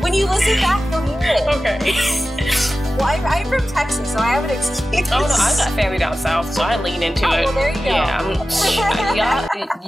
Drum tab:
HH |xxxxxxxxxxxxxxox|xxxxxxxxxxxxxxox|xxxxxxxxxxxxxxox|xxxxxxxxxxxxxxox|
CP |----x-------x---|----x-------x---|----x-------x---|----x-------x---|
SD |-o--o-------o---|----o-------o---|-o--o-------o---|----o-------o---|
BD |o------oo-o-----|o-----o-o-------|o------oo-o-----|o-----o-o-------|